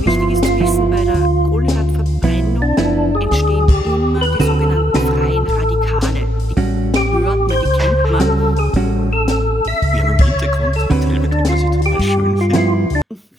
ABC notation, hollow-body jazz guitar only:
X:1
M:4/4
L:1/8
Q:"Swing" 1/4=111
K:G
V:1 name="Hollow-body jazz guitar"
[=F,B,E] z [F,B,E] z4 z | [=F,B,E] z [F,B,E] z4 z | [D,CFB] z [D,CFB] z4 z | [G,^CF] z4 z [G,CF] z |
[G,^CF] z6 z | [D,CFB] z4 z [=F,B,E] z |]